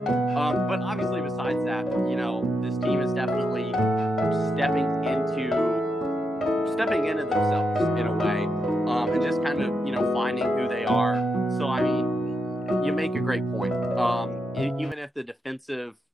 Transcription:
0.00 0.10 G#4 medium
0.06 2.41 B2 medium
0.06 0.51 B4 medium
0.06 0.55 F#5 medium
0.50 0.97 F#4 medium
0.50 0.97 D#5 medium
0.56 1.94 F#3 soft
0.99 1.45 F#4 medium
0.99 1.48 D#5 medium
1.03 2.83 B3 soft
1.44 1.85 D#4 soft
1.44 1.87 B4 medium
1.86 1.94 C#5 soft
1.91 2.82 D#4 soft
1.91 2.88 B4 medium
1.96 2.87 F#3 soft
2.42 3.73 B2 soft
2.83 3.31 D#5 medium
2.87 3.75 F#3 soft
2.87 3.29 F#4 medium
3.28 3.76 E5 medium
3.32 3.74 G#4 medium
3.74 4.21 F#5 medium
3.78 7.32 A2 medium
3.78 4.19 A4 medium
4.18 5.97 E3 soft
4.18 4.66 E5 medium
4.22 4.64 G#4 medium
4.62 5.11 F#5 medium
4.67 5.99 C#4 soft
4.67 5.09 A4 medium
5.06 5.50 E5 medium
5.11 5.53 G#4 medium
5.51 6.46 E5 medium
5.56 6.44 E4 soft
5.56 6.42 A4 medium
6.01 7.31 C#4 soft
6.41 6.89 D#5 medium
6.45 7.32 E4 soft
6.45 6.87 A4 medium
6.87 7.35 E5 medium
6.92 7.33 G#4 medium
7.31 10.85 G#2 medium
7.31 7.77 B4 medium
7.31 7.75 F#5 medium
7.76 8.19 D#5 medium
7.80 9.52 E3 soft
7.80 8.21 F#4 medium
8.20 8.67 D#5 medium
8.24 9.56 G#3 medium
8.24 8.65 F#4 medium
8.64 9.05 B4 medium
8.68 9.09 D#4 medium
9.07 10.00 B4 medium
9.11 10.00 B3 medium
9.11 9.95 E4 medium
9.58 10.87 G#3 medium
9.96 10.39 D#5 medium
10.00 10.87 B3 soft
10.00 10.42 F#4 medium
10.41 10.86 G#4 medium
10.41 10.89 E5 medium
10.87 13.13 B2 medium
10.87 11.76 B4 medium
10.87 11.81 F#5 medium
11.34 12.68 F#3 soft
11.78 13.58 D#4 medium
11.78 12.66 F#4 medium
11.78 12.67 D#5 medium
12.68 13.61 F#3 soft
12.68 13.69 F#4 medium
12.68 13.68 D#5 medium
13.15 14.53 B2 soft
13.61 14.55 F#3 soft
13.61 14.11 B4 medium
13.71 13.81 E5 medium
13.82 13.92 D#5 soft
13.91 14.00 C#5 medium
13.98 14.09 D#5 soft
14.08 14.58 C#5 medium
14.57 14.92 C#3 soft
14.57 14.92 B4 soft
14.57 14.92 E5 soft

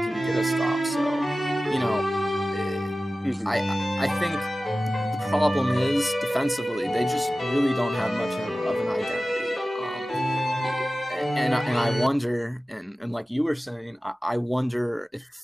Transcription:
0.00 0.11 F4 medium
0.00 0.11 F5 medium
0.12 0.68 C3 medium
0.12 0.92 E4 loud
0.12 0.93 E5 medium
0.12 0.63 A5 medium
0.66 1.24 C#3 medium
0.66 1.24 A#5 medium
0.93 1.23 D4 medium
0.93 1.21 D5 medium
1.22 1.79 D3 medium
1.22 1.66 F#4 medium
1.22 1.64 F#5 medium
1.22 1.78 A5 medium
1.65 1.78 A4 medium
1.65 1.81 A5 medium
1.79 3.29 G2 medium
1.79 2.93 G4 medium
1.79 3.29 G5 medium
1.79 2.95 G5 medium
3.53 4.00 G2 medium
3.53 3.79 B4 medium
3.53 4.10 A5 medium
3.82 4.11 C5 medium
4.09 4.18 B4 soft
4.09 4.39 D5 medium
4.09 4.63 G5 medium
4.37 4.65 B4 medium
4.64 5.11 A2 medium
4.64 4.73 A4 medium
4.64 4.74 C5 soft
4.64 5.21 F#5 medium
4.94 5.02 C5 medium
5.19 5.66 G2 medium
5.19 5.76 B4 medium
5.19 5.78 D5 medium
5.74 5.84 B4 soft
5.74 6.86 B4 medium
5.74 6.31 D5 medium
6.30 6.84 B4 medium
6.30 6.39 B4 soft
6.85 7.30 E2 medium
6.85 7.39 A4 medium
6.85 7.41 F#5 medium
7.39 7.95 G4 medium
7.39 7.47 B4 soft
7.39 7.95 E5 medium
7.93 8.38 F#2 medium
7.93 8.02 A4 medium
7.93 8.22 B4 medium
7.93 8.47 D#5 medium
8.20 8.49 A4 medium
8.47 8.92 E2 medium
8.47 8.76 G4 medium
8.47 9.00 B4 medium
8.75 9.03 A4 medium
9.00 9.09 G4 medium
9.00 9.58 B4 medium
9.00 9.58 E5 medium
9.56 9.84 G4 medium
9.56 9.64 G4 medium
9.56 10.10 B4 medium
9.82 10.11 F#4 medium
10.09 10.55 C3 medium
10.09 10.38 E4 medium
10.09 10.66 A5 medium
10.37 11.18 C5 medium
10.64 10.72 E4 medium
10.64 11.19 G5 medium
11.18 11.64 D3 medium
11.18 11.27 D4 medium
11.18 11.45 A4 medium
11.18 11.76 F#5 medium
11.46 11.73 B4 medium
11.73 12.07 C3 medium
11.73 12.07 A4 medium
11.73 12.07 F#6 medium

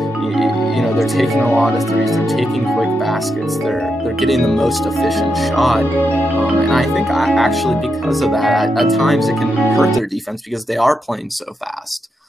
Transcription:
0.00 3.69 A2 medium
0.00 0.10 D#3 medium
0.00 3.57 C#4 medium
0.00 3.57 F#4 medium
0.00 0.21 A5 medium
0.15 0.29 C#4 medium
0.15 0.40 D#4 medium
0.34 0.48 C#4 loud
0.34 0.48 C#4 medium
0.34 0.59 E4 medium
0.34 0.59 F#5 medium
0.53 0.67 F#3 medium
0.53 0.67 C#4 medium
0.53 0.78 F#4 medium
0.53 0.79 A5 medium
0.73 0.87 E3 medium
0.73 0.87 C#4 medium
0.73 0.98 E5 medium
0.92 1.06 C#4 medium
0.92 1.17 D#4 medium
1.11 1.26 D#3 medium
1.11 1.36 C#4 medium
1.11 1.25 C#4 medium
1.11 1.37 A4 medium
1.30 1.45 C#4 medium
1.30 1.44 C#4 medium
1.30 1.55 C#5 medium
1.30 1.55 D#5 medium
1.49 1.64 C#4 medium
1.49 1.63 C#4 medium
1.49 1.75 F#5 medium
1.69 1.83 C#4 medium
1.69 1.87 E4 medium
1.88 2.03 F#3 medium
1.88 2.02 C#4 medium
1.88 2.13 E4 medium
1.88 2.13 E5 medium
2.06 2.22 E3 medium
2.06 2.21 C#4 medium
2.06 2.32 A4 medium
2.06 2.32 C#5 medium
2.26 2.41 D#3 medium
2.26 2.40 C#4 medium
2.26 2.51 A5 medium
2.46 2.59 C#4 medium
2.46 2.71 D#4 medium
2.64 2.79 C#4 medium
2.64 2.80 C#4 loud
2.64 2.90 E4 medium
2.64 2.90 F#5 medium
2.84 2.99 F#3 medium
2.84 2.98 C#4 medium
2.84 3.09 F#4 medium
2.84 3.09 A5 medium
3.04 3.18 E3 medium
3.04 3.17 C#4 medium
3.04 3.29 E5 medium
3.23 3.36 C#4 soft
3.23 3.48 D#4 medium
3.42 3.56 D#3 medium
3.42 3.67 C#4 medium
3.42 3.56 C#4 soft
3.42 3.67 A4 medium
3.61 3.76 C#4 medium
3.61 3.86 C#5 medium
3.61 3.86 D#5 medium
3.80 8.30 E2 medium
3.80 3.94 C#4 soft
3.80 3.95 C#4 loud
3.80 8.19 C#4 medium
3.80 8.19 G#4 medium
3.80 4.05 E5 medium
4.00 4.13 C#4 soft
4.00 4.17 E4 medium
4.19 4.33 G#3 medium
4.19 4.32 C#4 medium
4.19 4.44 E4 loud
4.19 4.44 D#5 medium
4.38 4.52 E3 medium
4.38 4.52 C#4 medium
4.38 4.63 G#4 loud
4.38 4.63 C#5 medium
4.57 4.72 D#3 medium
4.57 4.71 C#4 medium
4.57 4.82 G#5 medium
4.76 4.90 C#4 medium
4.76 5.02 D#4 medium
4.95 5.10 C#4 loud
4.95 5.10 C#4 medium
4.95 5.21 E4 medium
4.95 5.21 E5 loud
5.15 5.29 G#3 medium
5.15 5.29 C#4 medium
5.15 5.40 G#4 medium
5.15 5.40 G#5 medium
5.34 5.49 E3 medium
5.34 5.48 C#4 medium
5.34 5.59 D#5 medium
5.53 5.68 C#4 medium
5.53 5.78 D#4 medium
5.72 5.87 D#3 medium
5.72 5.98 C#4 medium
5.72 5.86 C#4 medium
5.72 5.98 G#4 medium
5.91 6.06 C#4 medium
5.91 6.17 C#5 medium
6.10 6.25 C#4 loud
6.10 6.25 C#4 medium
6.10 6.36 E5 medium
6.30 6.44 C#4 medium
6.30 6.48 E4 medium
6.48 6.64 G#3 medium
6.48 6.62 C#4 medium
6.48 6.75 E4 loud
6.48 6.74 D#5 medium
6.68 6.83 E3 loud
6.68 6.82 C#4 medium
6.68 6.94 G#4 loud
6.68 6.94 C#5 medium
6.87 7.02 D#3 medium
6.87 7.01 C#4 medium
6.87 7.13 G#5 medium
7.07 7.21 C#4 medium
7.07 7.32 D#4 loud
7.25 7.40 C#4 loud
7.25 7.40 C#4 medium
7.25 7.51 E4 medium
7.25 7.51 E5 loud
7.44 7.60 G#3 medium
7.44 7.59 C#4 medium
7.44 7.71 G#4 medium
7.44 7.70 G#5 medium
7.65 7.79 E3 medium
7.65 7.79 C#4 medium
7.65 7.90 D#5 medium
7.84 7.97 C#4 medium
7.84 8.09 D#4 medium
8.03 8.18 D#3 medium
8.03 8.28 C#4 medium
8.03 8.17 C#4 soft
8.03 8.29 G#4 medium
8.22 8.37 C#4 medium
8.22 8.47 C#5 loud
8.22 8.48 C#5 medium
8.41 9.98 A2 medium
8.41 8.56 C#4 loud
8.41 8.55 C#4 soft
8.41 9.98 C#4 medium
8.41 9.98 F#4 medium
8.41 8.67 F#5 loud
8.60 8.74 C#4 medium
8.60 8.78 E4 medium
8.79 8.95 F#3 medium
8.79 8.93 C#4 medium
8.79 9.05 E4 loud
8.79 9.06 E5 medium
8.99 9.14 E3 loud
8.99 9.13 C#4 medium
8.99 9.25 A4 loud
8.99 9.24 C#5 medium
9.18 9.33 D#3 medium
9.18 9.32 C#4 medium
9.18 9.44 A5 medium
9.37 9.52 C#4 medium
9.37 9.63 D#4 loud
9.56 9.71 C#4 loud
9.56 9.71 C#4 medium
9.56 9.82 E4 medium
9.56 9.82 F#5 loud
9.75 9.91 F#3 medium
9.75 9.90 C#4 medium
9.75 9.98 F#4 medium
9.75 9.98 A5 medium
9.95 9.98 C#4 medium

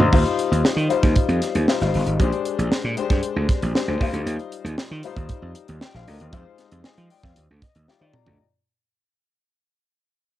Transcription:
0.00 0.10 D2 medium
0.00 0.15 G#3 loud
0.00 0.13 D#4 medium
0.00 0.14 F4 medium
0.00 0.25 G4 soft
0.00 0.15 A#4 medium
0.00 0.14 C5 loud
0.00 0.15 D5 loud
0.00 0.15 D#5 medium
0.00 0.15 F5 medium
0.00 0.15 G5 medium
0.00 0.15 G#5 medium
0.00 0.15 A#5 medium
0.00 0.12 C6 medium
0.00 floor tom medium
0.12 0.23 D#2 loud
0.12 0.83 G3 medium
0.12 0.83 D#4 medium
0.12 0.83 F4 medium
0.12 0.83 C5 loud
0.12 kick loud
0.12 splash medium
0.26 closed hi-hat soft
0.39 closed hi-hat medium
0.52 0.62 D#2 medium
0.52 closed hi-hat medium
0.65 snare loud
0.76 0.87 D#3 loud
0.76 closed hi-hat soft
0.89 1.60 G3 medium
0.89 1.60 D#4 medium
0.89 1.60 F4 medium
0.89 1.60 C5 loud
0.89 closed hi-hat medium
1.03 1.14 D#2 medium
1.03 kick loud
1.03 snare soft
1.03 closed hi-hat soft
1.16 kick medium
1.16 closed hi-hat medium
1.28 1.39 F2 medium
1.28 closed hi-hat soft
1.42 snare soft
1.42 closed hi-hat medium
1.55 1.65 D#2 medium
1.55 closed hi-hat medium
1.68 1.79 G3 medium
1.68 1.80 D#4 medium
1.68 1.80 F4 medium
1.68 1.80 C5 medium
1.68 snare loud
1.81 1.91 G#1 medium
1.81 2.16 G3 medium
1.81 2.16 D#4 medium
1.81 2.16 F4 medium
1.81 2.16 C5 medium
1.81 snare soft
1.81 closed hi-hat soft
1.94 2.04 G1 medium
1.94 open hi-hat medium
2.07 2.17 G#1 medium
2.07 closed hi-hat medium
2.19 2.30 A#1 loud
2.19 2.90 G#3 medium
2.19 2.89 D4 medium
2.19 2.90 G4 medium
2.19 2.90 C5 loud
2.19 kick loud
2.19 closed hi-hat medium
2.32 closed hi-hat soft
2.45 closed hi-hat medium
2.58 2.69 A#1 medium
2.58 closed hi-hat medium
2.72 snare loud
2.84 2.94 A#2 loud
2.97 3.67 G#3 medium
2.97 3.67 D4 medium
2.97 3.68 G4 medium
2.97 3.68 C5 loud
2.97 closed hi-hat medium
3.10 3.20 G2 medium
3.10 kick loud
3.10 snare soft
3.10 closed hi-hat medium
3.23 closed hi-hat medium
3.36 3.46 D2 medium
3.49 kick loud
3.49 snare soft
3.49 closed hi-hat medium
3.62 3.73 A#1 medium
3.62 closed hi-hat medium
3.75 3.87 G#3 medium
3.75 3.87 D4 medium
3.75 3.87 G4 medium
3.75 3.87 C5 medium
3.75 snare loud
3.88 3.98 D2 loud
3.88 4.01 G#3 medium
3.88 4.01 D4 medium
3.88 4.01 G4 medium
3.88 4.01 C5 medium
4.01 4.11 D#2 medium
4.01 4.94 G3 medium
4.01 4.94 D#4 medium
4.01 4.95 F4 medium
4.01 4.95 C5 loud
4.01 kick loud
4.01 open hi-hat medium
4.13 4.24 D2 medium
4.13 closed hi-hat medium
4.26 4.36 D#2 loud
4.26 closed hi-hat medium
4.39 closed hi-hat soft
4.52 closed hi-hat medium
4.64 4.75 D#2 medium
4.64 closed hi-hat medium
4.78 snare loud
4.91 5.01 D#3 loud
5.03 5.74 G3 medium
5.03 5.75 D#4 medium
5.03 5.74 F4 medium
5.03 5.75 C5 loud
5.03 closed hi-hat medium
5.16 5.27 D#2 loud
5.16 kick loud
5.16 closed hi-hat soft
5.29 kick medium
5.29 closed hi-hat medium
5.42 5.53 F2 medium
5.55 closed hi-hat medium
5.68 5.79 D#2 medium
5.68 closed hi-hat medium
5.81 5.94 D5 soft
5.81 5.94 G5 medium
5.81 snare loud
5.94 6.05 A#1 medium
5.94 6.08 C5 medium
5.94 6.07 F5 medium
5.94 snare soft
6.08 6.18 D2 medium
6.08 6.20 A#4 medium
6.08 6.20 D#5 medium
6.08 open hi-hat medium
6.20 6.31 D#2 medium
6.20 6.45 G4 medium
6.20 6.32 C5 medium
6.20 closed hi-hat medium
6.32 6.43 F2 loud
6.32 7.03 G#3 medium
6.32 7.03 D#4 medium
6.32 7.03 F4 medium
6.32 6.85 C5 loud
6.32 kick loud
6.32 closed hi-hat loud
6.58 snare soft
6.58 closed hi-hat medium
6.71 6.82 F2 loud
6.71 closed hi-hat medium
6.84 7.10 D#5 medium
6.84 7.10 G#5 medium
6.84 snare loud
6.97 7.08 F3 medium
6.97 closed hi-hat soft
7.10 7.23 D5 medium
7.10 7.23 G5 medium
7.10 open hi-hat medium
7.23 7.34 F2 medium
7.23 7.48 C5 medium
7.23 7.48 F5 medium
7.23 kick loud
7.23 snare soft
7.36 7.47 D#2 loud
7.36 closed hi-hat medium
7.50 7.60 D2 medium
7.62 7.87 D#5 medium
7.62 kick loud
7.62 snare soft
7.62 closed hi-hat medium
7.75 7.86 D#2 medium
7.75 closed hi-hat medium
7.88 7.99 G3 medium
7.88 8.00 D#4 medium
7.88 8.00 F4 medium
7.88 8.00 D5 medium
7.88 8.12 G5 medium
7.88 snare medium
8.00 8.11 D#3 loud
8.00 8.36 G3 medium
8.00 8.36 D#4 medium
8.00 8.36 F4 medium
8.00 8.36 D5 medium
8.13 8.38 A#5 medium
8.13 mid tom medium
8.26 8.37 D2 medium
8.26 floor tom medium

